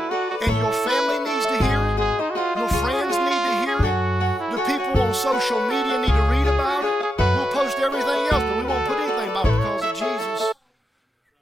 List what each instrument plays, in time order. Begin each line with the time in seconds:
Already playing: trumpet E4, cavaquinho D5
0.10 trumpet F#4, cavaquinho F#4 A4 B4 D5
0.30 trumpet F#4, cavaquinho A4 B4 D5
0.41 trumpet B4
0.47 upright bass A1, cavaquinho E4 A4 C#5 E5, trumpet A4
0.86 cavaquinho E4 A4 C#5 E5, trumpet B4
1.08 cavaquinho A4 C#5 E5
1.18 trumpet B4
1.26 cavaquinho E4 A4 C#5 E5, trumpet A4
1.44 cavaquinho A4 C#5 E5
1.60 upright bass G#1, cavaquinho F#4 G#4 C5 D#5, trumpet G#4
1.97 cavaquinho F#4 G#4 C5 D#5, trumpet G#4
2.19 trumpet D#4, cavaquinho G#4 C5 D#5
2.30 trumpet F#4
2.35 trumpet F4, cavaquinho F#4 G#4 C5 D#5
2.56 trumpet F4, cavaquinho G#4 C5 D#5
2.71 upright bass C#2, cavaquinho F4 G#4 C#5 F5
2.93 trumpet G#4
3.02 trumpet F#4
3.09 cavaquinho F4 G#4 C#5 F5, trumpet F4
3.30 trumpet F4
3.46 cavaquinho F4 G#4 C#5 F5
3.67 trumpet G#4
3.79 upright bass F#2, cavaquinho A4
3.84 trumpet F#4, cavaquinho C#5 F#5 G#5
4.20 cavaquinho A4 C#5 F#5 G#5
4.40 trumpet E4
4.57 trumpet F#4, cavaquinho A4 C#5 F#5 G#5
4.78 trumpet F#4, cavaquinho C#5 F#5 G#5
4.94 upright bass F#2, cavaquinho F#4 A4 C#5 F#5, trumpet A4
5.32 cavaquinho F#4 A4 C#5 F#5, trumpet B4
5.53 cavaquinho A4 C#5 F#5
5.70 cavaquinho F#4 A4 C#5 F#5, trumpet A4
5.89 cavaquinho A4 C#5 F#5
6.06 upright bass C#2, cavaquinho F4 G#4 C#5 F5, trumpet G#4
6.43 cavaquinho F4 G#4 C#5 F5, trumpet G#4
6.66 trumpet F#4
6.81 cavaquinho F4 G#4 C#5 F5, trumpet G#4
7.00 cavaquinho G#4 C#5 F5, trumpet G#4
7.18 upright bass F#2, cavaquinho F#4 A4 C#5 E5, trumpet B4
7.55 cavaquinho F#4 A4 C#5 E5, trumpet C#5
7.87 trumpet C#5
7.92 cavaquinho F#4 A4 C#5 E5, trumpet B4
8.13 cavaquinho A4 C#5 E5
8.31 upright bass D2, cavaquinho F#4 A4 B4 D5, trumpet A4
8.64 trumpet B4
8.68 cavaquinho F#4 A4 B4 D5, trumpet A4
8.86 trumpet G#4, cavaquinho A4 B4 D5
9.05 cavaquinho F#4 A4 B4 D5, trumpet A4
9.27 trumpet A4, cavaquinho A4 B4 D5
9.44 upright bass A1, cavaquinho E4 A4 C#5 E5, trumpet C#5
9.50 trumpet B4
9.59 trumpet C#5
9.82 cavaquinho E4 A4 C#5 E5, trumpet E5
10.01 trumpet G#4, cavaquinho A4 C#5 E5
10.18 cavaquinho E4 A4 C#5 E5, trumpet A4
10.40 trumpet A4, cavaquinho A4 C#5 E5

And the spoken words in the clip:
and your family needs to hear it. Your friends need to hear it. The people on social media need to read about it. We'll post everything else, but we won't put anything about it because of Jesus.